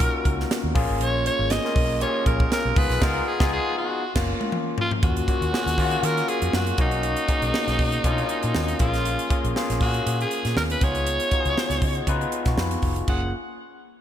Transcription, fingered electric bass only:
0.25 0.43 C#2 loud
0.64 0.72 D#2 medium
0.75 0.85 A#1 loud
0.89 0.97 G#1 medium
1.00 1.28 A#1 loud
1.39 1.57 G#1 medium
1.76 2.03 B1 loud
2.26 2.44 A#1 loud
2.65 2.73 B1 medium
2.77 2.86 C#2 loud
2.90 2.98 B1 loud
3.02 3.19 C#2 loud
3.40 3.57 C#2 loud
4.16 4.32 F#1 loud
5.03 5.21 D#2 loud
5.41 5.50 D#2 loud
5.66 5.74 D#2 loud
5.78 5.96 D#3 medium
6.03 6.21 D#3 loud
6.42 6.50 F2 medium
6.53 6.71 F#2 medium
6.78 7.14 B1 loud
7.42 7.50 B1 loud
7.67 7.76 B1 loud
7.79 7.97 B2 medium
8.04 8.22 B2 loud
8.44 8.52 A#2 medium
8.55 8.73 D#2 medium
8.80 9.16 A#1 loud
9.44 9.52 A#1 loud
9.70 9.78 A#1 loud
9.81 9.99 A#2 medium
10.06 10.24 A#2 loud
10.45 10.53 A#2 medium
10.56 10.74 D#2 loud
10.82 11.17 C#2 loud
11.46 11.54 C#2 loud
11.70 11.78 C#2 loud
11.82 12.00 C#3 medium
12.07 12.25 C#3 medium
12.46 12.54 B2 medium
12.57 12.75 F2 loud
12.83 13.01 F1 loud
13.08 13.31 F#1 medium

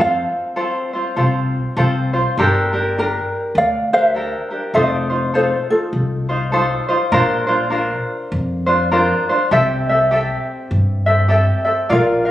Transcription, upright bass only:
0.00 0.21 F2 loud
1.17 1.55 C2 medium
1.77 2.15 C2 medium
2.37 3.14 G1 medium
3.55 4.32 D2 medium
4.74 5.51 F1 medium
5.93 6.70 C2 medium
7.12 7.89 A#1 loud
8.32 9.09 F2 medium
9.51 10.29 C2 medium
10.71 11.48 G2 medium
11.90 12.30 A#1 medium

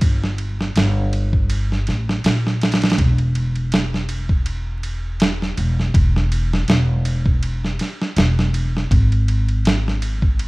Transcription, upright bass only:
0.02 0.73 G1 medium
0.76 1.84 G1 loud
1.88 2.21 A1 medium
2.25 2.95 A#1 medium
2.99 5.54 E1 loud
5.58 5.91 E1 medium
5.95 6.65 E1 loud
6.68 7.76 E1 loud
8.17 8.87 E1 loud
8.91 10.48 G#1 loud

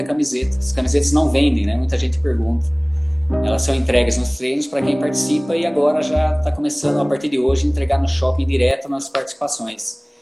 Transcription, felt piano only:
3.30 3.50 C3 medium
3.30 3.50 G3 medium
3.30 3.51 D#4 medium
3.30 3.52 D#5 medium
4.79 6.11 C3 medium
4.79 6.12 G3 medium
4.84 6.13 D#4 medium
4.84 6.14 D5 medium
6.82 7.03 D3 medium
6.82 7.03 G#3 medium
6.82 7.04 F4 medium
6.82 7.04 C5 medium

